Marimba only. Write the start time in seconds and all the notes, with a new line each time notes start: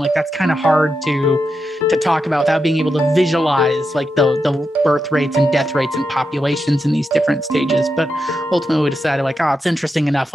0.05 D5
0.44 C4
0.64 D5
2.40 D5
2.79 C4
2.99 D5
4.75 D5
5.14 C4
5.35 D5
7.11 D5
7.50 C4
7.70 D5